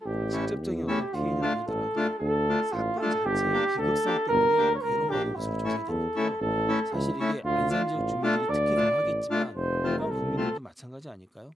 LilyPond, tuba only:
\new Staff \with { instrumentName = "Tuba" } { \clef bass \time 2/4 \key a \phrygian \tempo 4 = 113 a,,4 e,4 | \key d \minor d,4 a,,8 r8 | d,4 a,,8 r8 | g,,4 d,8 r8 |
g,,8 d,8 cis,8 bes,,8 | a,,4 e,8 r8 | a,,4 cis,8 r8 | d,4 a,,8 r8 |
d,4 a,,8 r8 | \key f \major f,,4 c,4 | }